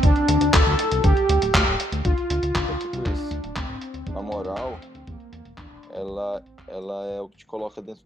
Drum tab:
HH |xxxxxxxxxxxxxxxx|xxxxxxxxxxxxxxxx|xxxxxxxxxxxxxxxx|xxxxxxxxxxxxxxxx|
CP |----x-------x---|----x---x---x---|----x-------x---|----x---x---x---|
BD |o---o---o---o---|o---o---o---o---|o---o---o---o---|o---o---o---o---|